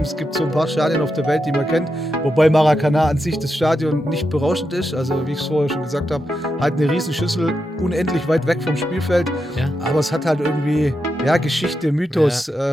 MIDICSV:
0, 0, Header, 1, 4, 480
1, 0, Start_track
1, 0, Key_signature, 3, "minor"
1, 0, Tempo, 594059
1, 44, Time_signature, 4, 2, 24, 8
1, 9589, End_track
2, 0, Start_track
2, 0, Title_t, "Marimba"
2, 0, Program_c, 0, 12
2, 405, Note_on_c, 0, 71, 75
2, 500, Note_off_c, 0, 71, 0
2, 645, Note_on_c, 0, 73, 77
2, 740, Note_off_c, 0, 73, 0
2, 765, Note_on_c, 0, 76, 79
2, 860, Note_off_c, 0, 76, 0
2, 1005, Note_on_c, 0, 78, 82
2, 1100, Note_off_c, 0, 78, 0
2, 1246, Note_on_c, 0, 76, 76
2, 1340, Note_off_c, 0, 76, 0
2, 1725, Note_on_c, 0, 76, 77
2, 1820, Note_off_c, 0, 76, 0
2, 9589, End_track
3, 0, Start_track
3, 0, Title_t, "Synth stab"
3, 0, Program_c, 1, 62
3, 284, Note_on_c, 1, 61, 79
3, 284, Note_on_c, 1, 66, 68
3, 284, Note_on_c, 1, 69, 84
3, 380, Note_off_c, 1, 61, 0
3, 380, Note_off_c, 1, 66, 0
3, 380, Note_off_c, 1, 69, 0
3, 764, Note_on_c, 1, 61, 73
3, 764, Note_on_c, 1, 66, 67
3, 764, Note_on_c, 1, 69, 87
3, 860, Note_off_c, 1, 61, 0
3, 860, Note_off_c, 1, 66, 0
3, 860, Note_off_c, 1, 69, 0
3, 1244, Note_on_c, 1, 64, 76
3, 1245, Note_on_c, 1, 68, 85
3, 1292, Note_off_c, 1, 64, 0
3, 1293, Note_off_c, 1, 68, 0
3, 1365, Note_on_c, 1, 59, 75
3, 1365, Note_on_c, 1, 64, 65
3, 1365, Note_on_c, 1, 66, 78
3, 1461, Note_off_c, 1, 59, 0
3, 1461, Note_off_c, 1, 64, 0
3, 1461, Note_off_c, 1, 66, 0
3, 1724, Note_on_c, 1, 59, 77
3, 1725, Note_on_c, 1, 64, 69
3, 1725, Note_on_c, 1, 68, 82
3, 1820, Note_off_c, 1, 59, 0
3, 1821, Note_off_c, 1, 64, 0
3, 1821, Note_off_c, 1, 68, 0
3, 1965, Note_on_c, 1, 45, 87
3, 2205, Note_on_c, 1, 57, 86
3, 2205, Note_on_c, 1, 61, 77
3, 2205, Note_on_c, 1, 68, 94
3, 2301, Note_off_c, 1, 57, 0
3, 2301, Note_off_c, 1, 61, 0
3, 2301, Note_off_c, 1, 68, 0
3, 2322, Note_off_c, 1, 45, 0
3, 2445, Note_on_c, 1, 40, 88
3, 2685, Note_on_c, 1, 57, 87
3, 2685, Note_on_c, 1, 61, 78
3, 2685, Note_on_c, 1, 68, 95
3, 2781, Note_off_c, 1, 57, 0
3, 2781, Note_off_c, 1, 61, 0
3, 2781, Note_off_c, 1, 68, 0
3, 2802, Note_off_c, 1, 40, 0
3, 2924, Note_on_c, 1, 47, 87
3, 3164, Note_on_c, 1, 62, 89
3, 3165, Note_on_c, 1, 71, 99
3, 3212, Note_off_c, 1, 62, 0
3, 3213, Note_off_c, 1, 71, 0
3, 3282, Note_off_c, 1, 47, 0
3, 3284, Note_on_c, 1, 61, 80
3, 3284, Note_on_c, 1, 62, 77
3, 3285, Note_on_c, 1, 71, 89
3, 3380, Note_off_c, 1, 61, 0
3, 3380, Note_off_c, 1, 62, 0
3, 3381, Note_off_c, 1, 71, 0
3, 3405, Note_on_c, 1, 42, 83
3, 3644, Note_on_c, 1, 61, 83
3, 3645, Note_on_c, 1, 62, 79
3, 3645, Note_on_c, 1, 71, 93
3, 3740, Note_off_c, 1, 61, 0
3, 3741, Note_off_c, 1, 62, 0
3, 3741, Note_off_c, 1, 71, 0
3, 3762, Note_off_c, 1, 42, 0
3, 3885, Note_on_c, 1, 42, 86
3, 4124, Note_on_c, 1, 61, 85
3, 4124, Note_on_c, 1, 66, 79
3, 4125, Note_on_c, 1, 69, 94
3, 4220, Note_off_c, 1, 61, 0
3, 4220, Note_off_c, 1, 66, 0
3, 4221, Note_off_c, 1, 69, 0
3, 4242, Note_off_c, 1, 42, 0
3, 4364, Note_on_c, 1, 49, 86
3, 4605, Note_on_c, 1, 61, 83
3, 4605, Note_on_c, 1, 66, 78
3, 4605, Note_on_c, 1, 69, 98
3, 4701, Note_off_c, 1, 61, 0
3, 4701, Note_off_c, 1, 66, 0
3, 4701, Note_off_c, 1, 69, 0
3, 4722, Note_off_c, 1, 49, 0
3, 4845, Note_on_c, 1, 40, 86
3, 5085, Note_on_c, 1, 64, 89
3, 5085, Note_on_c, 1, 68, 97
3, 5133, Note_off_c, 1, 64, 0
3, 5133, Note_off_c, 1, 68, 0
3, 5202, Note_off_c, 1, 40, 0
3, 5204, Note_on_c, 1, 59, 81
3, 5204, Note_on_c, 1, 64, 74
3, 5205, Note_on_c, 1, 68, 89
3, 5300, Note_off_c, 1, 59, 0
3, 5300, Note_off_c, 1, 64, 0
3, 5301, Note_off_c, 1, 68, 0
3, 5324, Note_on_c, 1, 47, 86
3, 5564, Note_on_c, 1, 59, 85
3, 5564, Note_on_c, 1, 64, 78
3, 5565, Note_on_c, 1, 71, 99
3, 5660, Note_off_c, 1, 59, 0
3, 5660, Note_off_c, 1, 64, 0
3, 5661, Note_off_c, 1, 71, 0
3, 5682, Note_off_c, 1, 47, 0
3, 5804, Note_on_c, 1, 45, 87
3, 6044, Note_on_c, 1, 57, 87
3, 6044, Note_on_c, 1, 61, 80
3, 6044, Note_on_c, 1, 68, 94
3, 6140, Note_off_c, 1, 57, 0
3, 6140, Note_off_c, 1, 61, 0
3, 6140, Note_off_c, 1, 68, 0
3, 6161, Note_off_c, 1, 45, 0
3, 6284, Note_on_c, 1, 40, 81
3, 6524, Note_on_c, 1, 57, 89
3, 6524, Note_on_c, 1, 66, 99
3, 6525, Note_on_c, 1, 61, 82
3, 6620, Note_off_c, 1, 57, 0
3, 6620, Note_off_c, 1, 66, 0
3, 6621, Note_off_c, 1, 61, 0
3, 6642, Note_off_c, 1, 40, 0
3, 6764, Note_on_c, 1, 47, 87
3, 7004, Note_on_c, 1, 62, 90
3, 7004, Note_on_c, 1, 71, 101
3, 7052, Note_off_c, 1, 62, 0
3, 7052, Note_off_c, 1, 71, 0
3, 7121, Note_off_c, 1, 47, 0
3, 7124, Note_on_c, 1, 61, 79
3, 7124, Note_on_c, 1, 62, 73
3, 7124, Note_on_c, 1, 71, 96
3, 7220, Note_off_c, 1, 61, 0
3, 7220, Note_off_c, 1, 62, 0
3, 7220, Note_off_c, 1, 71, 0
3, 7244, Note_on_c, 1, 42, 89
3, 7484, Note_on_c, 1, 61, 87
3, 7484, Note_on_c, 1, 62, 77
3, 7485, Note_on_c, 1, 71, 97
3, 7580, Note_off_c, 1, 61, 0
3, 7580, Note_off_c, 1, 62, 0
3, 7581, Note_off_c, 1, 71, 0
3, 7602, Note_off_c, 1, 42, 0
3, 7725, Note_on_c, 1, 42, 88
3, 7964, Note_on_c, 1, 61, 82
3, 7965, Note_on_c, 1, 66, 79
3, 7965, Note_on_c, 1, 69, 94
3, 8060, Note_off_c, 1, 61, 0
3, 8061, Note_off_c, 1, 66, 0
3, 8061, Note_off_c, 1, 69, 0
3, 8082, Note_off_c, 1, 42, 0
3, 8204, Note_on_c, 1, 49, 83
3, 8444, Note_on_c, 1, 61, 88
3, 8444, Note_on_c, 1, 66, 78
3, 8445, Note_on_c, 1, 69, 94
3, 8540, Note_off_c, 1, 61, 0
3, 8540, Note_off_c, 1, 66, 0
3, 8541, Note_off_c, 1, 69, 0
3, 8562, Note_off_c, 1, 49, 0
3, 8684, Note_on_c, 1, 40, 87
3, 8924, Note_on_c, 1, 64, 87
3, 8924, Note_on_c, 1, 68, 98
3, 8972, Note_off_c, 1, 64, 0
3, 8972, Note_off_c, 1, 68, 0
3, 9041, Note_off_c, 1, 40, 0
3, 9044, Note_on_c, 1, 59, 83
3, 9044, Note_on_c, 1, 64, 76
3, 9044, Note_on_c, 1, 68, 93
3, 9140, Note_off_c, 1, 59, 0
3, 9140, Note_off_c, 1, 64, 0
3, 9140, Note_off_c, 1, 68, 0
3, 9164, Note_on_c, 1, 47, 88
3, 9404, Note_on_c, 1, 59, 85
3, 9404, Note_on_c, 1, 64, 81
3, 9404, Note_on_c, 1, 68, 99
3, 9500, Note_off_c, 1, 59, 0
3, 9500, Note_off_c, 1, 64, 0
3, 9500, Note_off_c, 1, 68, 0
3, 9522, Note_off_c, 1, 47, 0
3, 9589, End_track
4, 0, Start_track
4, 0, Title_t, "Analog synth pad"
4, 0, Program_c, 2, 89
4, 0, Note_on_c, 2, 54, 75
4, 45, Note_on_c, 2, 49, 77
4, 45, Note_on_c, 2, 57, 71
4, 45, Note_on_c, 2, 66, 87
4, 986, Note_off_c, 2, 54, 0
4, 995, Note_off_c, 2, 49, 0
4, 995, Note_off_c, 2, 57, 0
4, 995, Note_off_c, 2, 66, 0
4, 1004, Note_on_c, 2, 47, 83
4, 1004, Note_on_c, 2, 64, 91
4, 1005, Note_on_c, 2, 52, 73
4, 1005, Note_on_c, 2, 56, 70
4, 1955, Note_off_c, 2, 47, 0
4, 1955, Note_off_c, 2, 52, 0
4, 1955, Note_off_c, 2, 56, 0
4, 1955, Note_off_c, 2, 64, 0
4, 1964, Note_on_c, 2, 49, 74
4, 1964, Note_on_c, 2, 56, 72
4, 1964, Note_on_c, 2, 57, 70
4, 1964, Note_on_c, 2, 64, 86
4, 2915, Note_off_c, 2, 49, 0
4, 2915, Note_off_c, 2, 56, 0
4, 2915, Note_off_c, 2, 57, 0
4, 2915, Note_off_c, 2, 64, 0
4, 2924, Note_on_c, 2, 50, 78
4, 2924, Note_on_c, 2, 59, 73
4, 2924, Note_on_c, 2, 61, 71
4, 2924, Note_on_c, 2, 66, 83
4, 3875, Note_off_c, 2, 50, 0
4, 3875, Note_off_c, 2, 59, 0
4, 3875, Note_off_c, 2, 66, 0
4, 3884, Note_on_c, 2, 54, 77
4, 3884, Note_on_c, 2, 57, 71
4, 3884, Note_on_c, 2, 69, 88
4, 4825, Note_off_c, 2, 61, 0
4, 4835, Note_off_c, 2, 54, 0
4, 4835, Note_off_c, 2, 57, 0
4, 4835, Note_off_c, 2, 69, 0
4, 4844, Note_on_c, 2, 52, 81
4, 4844, Note_on_c, 2, 59, 72
4, 4845, Note_on_c, 2, 56, 72
4, 4845, Note_on_c, 2, 68, 89
4, 5795, Note_off_c, 2, 56, 0
4, 5795, Note_off_c, 2, 59, 0
4, 5805, Note_on_c, 2, 57, 71
4, 5805, Note_on_c, 2, 61, 77
4, 6745, Note_off_c, 2, 52, 0
4, 6745, Note_off_c, 2, 68, 0
4, 6755, Note_off_c, 2, 57, 0
4, 6764, Note_on_c, 2, 50, 76
4, 6764, Note_on_c, 2, 59, 69
4, 6764, Note_on_c, 2, 66, 82
4, 7715, Note_off_c, 2, 50, 0
4, 7715, Note_off_c, 2, 59, 0
4, 7715, Note_off_c, 2, 66, 0
4, 7725, Note_on_c, 2, 54, 76
4, 7725, Note_on_c, 2, 57, 72
4, 7725, Note_on_c, 2, 69, 84
4, 8656, Note_off_c, 2, 61, 0
4, 8675, Note_off_c, 2, 54, 0
4, 8675, Note_off_c, 2, 57, 0
4, 8675, Note_off_c, 2, 69, 0
4, 8684, Note_on_c, 2, 52, 79
4, 8684, Note_on_c, 2, 68, 83
4, 8685, Note_on_c, 2, 56, 70
4, 8685, Note_on_c, 2, 59, 72
4, 9589, Note_off_c, 2, 52, 0
4, 9589, Note_off_c, 2, 56, 0
4, 9589, Note_off_c, 2, 59, 0
4, 9589, Note_off_c, 2, 68, 0
4, 9589, End_track
0, 0, End_of_file